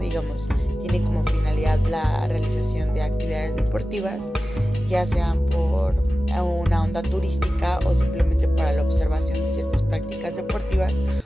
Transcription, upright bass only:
Already playing: G#1
0.50 C#2
0.89 G#1
1.65 F#1
2.04 G#1
3.58 G#2
4.57 G#1
5.12 C#2
6.66 F#2
7.04 C#2
7.81 B1
8.19 C#2
9.73 G#1
10.72 C#2

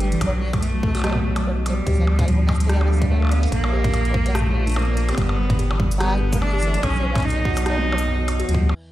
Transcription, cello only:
0.00 G3
0.21 F#3
0.63 A3
1.66 G3
2.28 F3
2.69 G3
3.11 A3
3.31 B3
3.52 A#3
4.35 A3
4.76 A#3
5.12 C4
5.18 B3
6.00 B3
6.42 D4
6.83 C#4
7.24 D#4
7.66 D#4
8.49 F3
8.69 F3

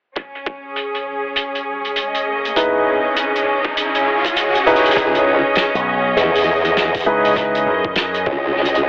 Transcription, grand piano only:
2.56 D#4 E4 G#4 B4
4.66 D#4 E4 G#4 B4
4.96 D#4 E4 G#4 B4
7.06 D#4 E4 G#4 B4
7.36 D#4 E4 G#4 B4

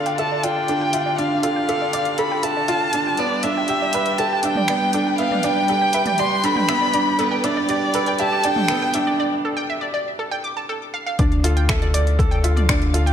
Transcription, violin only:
Already playing: F5
0.18 A5
0.43 G5
1.18 F5
1.43 F5
2.18 B5
2.43 A5
3.19 D5
3.43 E5
4.18 A5
4.44 G5
5.18 F5
5.44 G5
6.19 C6
6.44 B5
7.20 B4
7.44 D5
8.19 A5
8.44 G5

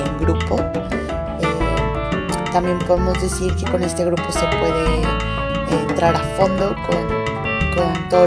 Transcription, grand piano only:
Already playing: C#4 C#5 C#6
0.23 A3 A4 A5
0.57 E4 E5 E6
0.91 D4 D5 D6
1.09 E3 E4 E5
1.43 A3 A4 A5
1.60 E3 E4 E5
1.77 A3 A4 A5
1.95 E4 E5 E6
2.12 D4 D5 D6
2.29 F3 A4 A5
2.63 C4 C5 C6
2.97 A3 A4 A5
3.32 F4 F5 F6
3.66 B3 B4 B5
3.83 E3 E4 E5
4.18 G#3 G#4 G#5
4.35 E3 E4 E5
4.51 G#3 G#4 G#5
4.69 E4 E5 E6
4.86 B3 B4 B5
5.03 A3 A4 A5
5.37 C#4 C#5 C#6
5.72 A3 A4 A5
6.07 E4 E5 E6
6.41 C#4 C#5 C#6
6.58 E3 E4 E5
6.92 A3 A4 C#5
7.10 A3 A4 C#5
7.43 A3 A4 C#5
7.78 F#3 F#4 F#5
8.12 A3 A4 C5

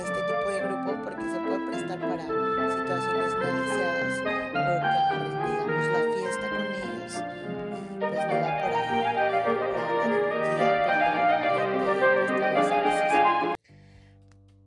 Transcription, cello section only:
0.04 F2
0.60 F2
1.17 A2
1.73 E2
2.31 C3
2.87 C3
3.43 C3
3.99 C3
4.56 D3
5.12 D3
5.68 D#3
6.26 G#2
6.85 A#2
7.44 F2
8.61 A#4
9.18 G4
9.75 F4
10.03 G#4
10.31 G4
10.88 D#4
11.43 G4
12.55 G#4
13.12 F4

